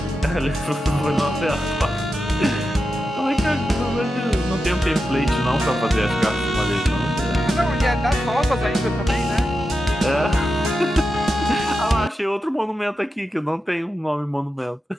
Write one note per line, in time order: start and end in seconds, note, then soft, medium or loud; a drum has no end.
0.00 0.14 F#1 loud
0.00 0.85 C#3 medium
0.00 1.80 D#3 medium
0.00 0.85 F#3 medium
0.00 0.21 A3 medium
0.00 0.86 A3 medium
0.00 0.23 C#4 loud
0.00 0.53 C#4 medium
0.00 0.86 D#4 medium
0.00 1.78 A4 medium
0.00 3.03 D#5 medium
0.00 1.77 C#6 medium
0.09 closed hi-hat soft
0.23 0.58 F#1 medium
0.23 1.48 A3 medium
0.23 kick medium
0.23 closed hi-hat medium
0.40 closed hi-hat soft
0.54 1.16 C#4 medium
0.54 1.52 C#4 medium
0.54 closed hi-hat medium
0.72 closed hi-hat soft
0.85 1.09 F#1 medium
0.85 1.45 C#3 medium
0.85 1.45 F#3 medium
0.85 1.45 A3 medium
0.85 1.45 D#4 medium
0.85 2.15 F#4 medium
0.85 kick medium
0.85 closed hi-hat medium
1.03 closed hi-hat soft
1.17 1.40 F#1 medium
1.17 1.88 C#4 medium
1.17 snare loud
1.35 closed hi-hat medium
1.49 1.72 F#1 medium
1.49 1.88 A3 medium
1.49 1.84 D#4 loud
1.49 open hi-hat medium
1.67 closed hi-hat soft
1.80 2.04 G#1 loud
1.80 2.10 C3 medium
1.80 3.07 D#3 medium
1.80 2.10 F#3 medium
1.80 2.10 G#3 medium
1.80 2.10 D#4 medium
1.80 2.13 F4 loud
1.80 3.06 G#4 medium
1.80 3.06 C6 medium
1.80 kick loud
1.80 closed hi-hat medium
1.98 closed hi-hat medium
2.12 2.35 G#1 medium
2.12 2.74 G#3 medium
2.12 2.78 D#4 loud
2.12 closed hi-hat medium
2.29 3.06 D#3 medium
2.29 3.06 F#3 medium
2.29 3.07 G#3 medium
2.29 3.07 D#4 medium
2.29 kick medium
2.29 closed hi-hat medium
2.43 2.66 G#1 loud
2.43 3.07 C4 medium
2.43 snare loud
2.61 closed hi-hat soft
2.75 2.98 G#1 medium
2.75 3.07 G#3 medium
2.75 4.02 C#4 medium
2.75 kick medium
2.75 closed hi-hat medium
2.93 closed hi-hat soft
3.07 4.32 A#4 medium
3.07 4.32 E5 medium
3.07 4.32 C#6 medium
3.38 3.61 F#1 loud
3.38 3.60 C#3 loud
3.38 3.60 F#3 loud
3.38 3.61 A#3 medium
3.38 3.61 E4 loud
3.38 kick loud
3.38 snare loud
3.38 crash medium
3.69 3.92 F#1 medium
3.69 3.92 C#3 loud
3.69 3.92 F#3 loud
3.69 3.92 A#3 medium
3.69 3.92 E4 loud
3.69 kick loud
3.69 snare loud
3.69 crash medium
4.04 4.68 B3 medium
4.32 4.56 B1 loud
4.32 4.83 D#3 medium
4.32 6.86 D#3 medium
4.32 4.84 B3 medium
4.32 4.84 F#4 medium
4.32 4.83 A#4 medium
4.32 12.07 D#5 medium
4.32 9.34 A#5 medium
4.32 kick loud
4.32 crash loud
4.64 4.87 B1 loud
4.64 5.28 D#4 medium
4.64 5.00 D#4 medium
4.64 closed hi-hat medium
4.82 4.94 F#3 medium
4.82 4.94 D#4 medium
4.82 4.94 A#4 medium
4.82 kick medium
4.82 closed hi-hat medium
4.96 5.19 B1 loud
4.96 6.21 A#3 medium
4.96 5.31 C#4 medium
4.96 snare loud
4.96 closed hi-hat medium
4.96 tambourine medium
5.13 5.22 D#3 medium
5.13 5.22 A#3 medium
5.13 5.23 B3 medium
5.13 5.23 F#4 medium
5.27 5.63 B1 loud
5.27 6.08 B2 medium
5.27 6.07 D#3 medium
5.27 5.39 F#3 medium
5.27 6.08 F#3 medium
5.27 6.08 A#3 medium
5.27 5.39 D#4 medium
5.27 5.91 D#4 medium
5.27 5.63 D#4 medium
5.27 5.39 A#4 loud
5.27 kick medium
5.27 closed hi-hat medium
5.59 5.71 F#3 medium
5.59 5.71 D#4 medium
5.59 5.94 F4 medium
5.59 8.11 F#4 medium
5.59 5.71 A#4 loud
5.59 closed hi-hat loud
5.91 6.14 B1 medium
5.91 6.54 D#4 medium
5.91 6.89 F#4 loud
5.91 kick medium
5.91 closed hi-hat medium
6.08 6.52 F#3 medium
6.08 6.52 D#4 loud
6.08 6.52 A#4 loud
6.22 6.45 B1 medium
6.22 7.48 A#3 medium
6.22 snare loud
6.22 closed hi-hat medium
6.22 tambourine medium
6.54 6.77 A#1 medium
6.54 7.17 D#4 medium
6.54 open hi-hat medium
6.85 7.09 B1 loud
6.85 7.15 D#3 medium
6.85 9.38 D#3 medium
6.85 7.15 A#3 medium
6.85 7.16 B3 medium
6.85 7.16 C#4 medium
6.85 7.21 D#4 loud
6.85 11.87 F5 medium
6.85 kick loud
6.85 closed hi-hat medium
7.17 7.40 B1 loud
7.17 7.80 D#4 medium
7.17 7.52 F4 medium
7.17 closed hi-hat medium
7.34 8.12 B2 medium
7.34 8.11 D#3 medium
7.34 7.47 F#3 medium
7.34 8.12 A#3 medium
7.34 7.47 D#4 medium
7.34 8.12 F#4 medium
7.34 7.47 A#4 loud
7.34 kick medium
7.49 7.72 B1 loud
7.49 8.74 A#3 medium
7.49 7.83 D#4 medium
7.49 snare loud
7.49 closed hi-hat medium
7.49 tambourine medium
7.80 8.16 B1 medium
7.80 7.92 F#3 medium
7.80 8.13 C#4 medium
7.80 7.92 D#4 medium
7.80 8.43 D#4 medium
7.80 7.92 A#4 loud
7.80 kick medium
7.80 closed hi-hat medium
8.12 8.23 D#3 medium
8.12 8.23 B3 loud
8.12 8.77 B3 medium
8.12 9.45 F#4 medium
8.12 8.23 F#4 loud
8.12 kick medium
8.12 closed hi-hat loud
8.43 8.66 B1 loud
8.43 9.06 D#4 medium
8.43 kick medium
8.43 closed hi-hat medium
8.61 9.05 D#3 medium
8.61 9.05 A#3 medium
8.61 9.05 F#4 loud
8.75 8.98 B1 loud
8.75 9.45 A#3 medium
8.75 snare loud
8.75 closed hi-hat medium
8.75 tambourine medium
9.06 9.30 B1 medium
9.06 9.27 D#3 medium
9.06 9.28 A#3 medium
9.06 9.28 B3 medium
9.06 9.73 C#4 loud
9.06 9.70 D#4 medium
9.06 9.28 F4 medium
9.06 kick medium
9.06 open hi-hat medium
9.38 9.61 C#2 loud
9.38 9.88 D#3 medium
9.38 11.91 F3 medium
9.38 9.89 G#3 medium
9.38 9.89 C#4 medium
9.38 9.89 F4 medium
9.38 11.89 G#4 medium
9.38 12.07 C#6 medium
9.38 kick loud
9.38 closed hi-hat medium
9.70 9.93 C#2 medium
9.70 9.87 C#4 medium
9.70 10.05 D#4 loud
9.70 closed hi-hat medium
9.87 9.99 F3 medium
9.87 10.32 D#4 medium
9.87 9.99 D#4 medium
9.87 9.99 G#4 medium
9.87 kick medium
9.87 closed hi-hat medium
10.01 10.24 C#2 loud
10.01 11.27 G#3 medium
10.01 10.36 C#4 medium
10.01 snare loud
10.01 closed hi-hat medium
10.01 tambourine medium
10.18 10.27 D#3 medium
10.18 10.27 G#3 medium
10.18 10.28 C#4 medium
10.18 10.28 F4 medium
10.32 10.68 C#2 loud
10.32 11.13 D#3 medium
10.32 10.44 F3 medium
10.32 11.13 G#3 medium
10.32 11.13 C#4 medium
10.32 10.44 D#4 medium
10.32 10.96 D#4 medium
10.32 10.68 D#4 loud
10.32 11.13 F4 medium
10.32 10.44 G#4 loud
10.32 kick medium
10.32 closed hi-hat medium
10.65 10.76 F3 loud
10.65 10.76 D#4 loud
10.65 11.98 F4 medium
10.65 10.97 F4 loud
10.65 10.76 G#4 loud
10.65 closed hi-hat loud
10.96 11.19 C#2 loud
10.96 11.59 D#4 medium
10.96 11.94 G#4 loud
10.96 kick medium
10.96 closed hi-hat medium
11.13 11.57 F3 medium
11.13 11.57 D#4 loud
11.13 11.57 G#4 loud
11.28 11.51 C#2 loud
11.28 11.90 G#3 medium
11.28 snare loud
11.28 closed hi-hat medium
11.28 tambourine medium
11.45 closed hi-hat medium
11.59 11.82 C#2 medium
11.59 12.07 D#4 medium
11.59 open hi-hat medium
11.90 12.07 D#2 loud
11.90 12.07 D#3 medium
11.90 12.07 A#3 medium
11.90 12.07 C#4 medium
11.90 12.07 C#4 loud
11.90 12.07 F#4 medium
11.90 kick loud
11.90 closed hi-hat medium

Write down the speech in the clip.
Ele foi no aleatório. Como é, que, como é que não tem um template não pra fazer as cartas em cima dele, não, gente? Não, e é das novas ainda também, né? É. ah lá, achei outro monumento aqui que não tem um nome monumento.